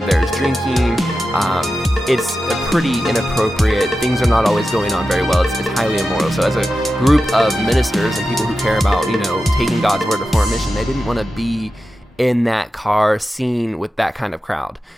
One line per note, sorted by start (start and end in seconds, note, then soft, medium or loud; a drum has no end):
0.00 3.55 F2 medium
0.00 10.29 C3 medium
0.00 3.55 G#3 medium
0.00 3.55 F4 medium
0.00 downlifter medium
0.11 3.56 A#4 medium
0.11 0.90 G#5 loud
0.11 kick loud
0.11 closed hi-hat medium
0.23 cross-stick medium
0.33 cross-stick medium
0.33 closed hi-hat medium
0.44 cross-stick medium
0.55 closed hi-hat medium
0.76 0.96 C4 medium
0.76 0.96 G#4 medium
0.76 0.96 F5 medium
0.76 kick medium
0.76 closed hi-hat medium
0.98 1.55 C6 loud
0.98 snare loud
0.98 closed hi-hat medium
1.09 cross-stick medium
1.20 closed hi-hat medium
1.42 closed hi-hat medium
1.63 2.20 D#6 medium
1.63 closed hi-hat soft
1.85 kick loud
1.85 closed hi-hat medium
1.96 cross-stick medium
2.07 closed hi-hat soft
2.18 cross-stick medium
2.29 2.85 D#6 medium
2.29 closed hi-hat medium
2.50 2.63 C4 medium
2.50 2.63 G#4 medium
2.50 2.63 F5 medium
2.50 closed hi-hat medium
2.72 snare loud
2.72 closed hi-hat medium
2.94 3.51 D#6 medium
2.94 closed hi-hat soft
3.05 3.58 C4 medium
3.05 3.58 G#4 medium
3.05 3.58 F5 loud
3.05 cross-stick medium
3.16 closed hi-hat medium
3.37 closed hi-hat medium
3.59 10.29 C2 medium
3.59 10.29 G3 medium
3.59 10.29 D#4 medium
3.59 7.03 G4 medium
3.59 4.38 G5 loud
3.59 kick loud
3.59 closed hi-hat medium
3.70 cross-stick medium
3.81 cross-stick medium
3.81 closed hi-hat medium
3.92 cross-stick medium
4.02 closed hi-hat medium
4.24 kick medium
4.24 closed hi-hat medium
4.46 5.03 A#5 medium
4.46 snare loud
4.46 closed hi-hat medium
4.57 cross-stick medium
4.68 closed hi-hat medium
4.89 closed hi-hat medium
5.11 5.68 G5 medium
5.11 closed hi-hat medium
5.33 kick loud
5.33 closed hi-hat medium
5.44 cross-stick medium
5.55 closed hi-hat medium
5.66 cross-stick medium
5.76 6.33 D#5 medium
5.76 closed hi-hat medium
5.98 closed hi-hat medium
6.20 snare loud
6.20 closed hi-hat medium
6.42 6.99 C5 medium
6.42 closed hi-hat medium
6.63 closed hi-hat medium
6.85 closed hi-hat medium
7.07 10.30 F4 medium
7.07 7.86 G5 loud
7.07 kick loud
7.07 closed hi-hat medium
7.18 cross-stick medium
7.29 cross-stick medium
7.29 closed hi-hat medium
7.40 cross-stick medium
7.50 closed hi-hat medium
7.72 kick medium
7.72 closed hi-hat medium
7.94 8.51 A#5 medium
7.94 snare loud
7.94 closed hi-hat medium
8.05 cross-stick medium
8.16 closed hi-hat medium
8.37 closed hi-hat medium
8.59 9.16 C6 loud
8.59 closed hi-hat medium
8.81 kick loud
8.81 closed hi-hat medium
8.92 cross-stick medium
9.03 cross-stick medium
9.03 closed hi-hat medium
9.14 cross-stick medium
9.24 9.81 C6 loud
9.24 closed hi-hat medium
9.46 kick medium
9.46 closed hi-hat medium
9.68 snare loud
9.68 closed hi-hat medium
9.89 10.32 C6 loud
9.89 closed hi-hat medium
10.01 cross-stick medium
10.11 closed hi-hat medium
10.33 10.53 G#3 medium
10.33 10.53 C4 medium
10.33 10.53 F4 medium
10.33 10.49 C6 medium
10.33 kick loud
10.33 crash medium
10.33 impact medium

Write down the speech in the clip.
There's drinking. Um, it's pretty inappropriate. Things are not always going on very well. It's, it's highly immoral. So, as a group of ministers and people who care about, you know, taking God's word to foreign mission, they didn't want to be in that car seen with that kind of crowd.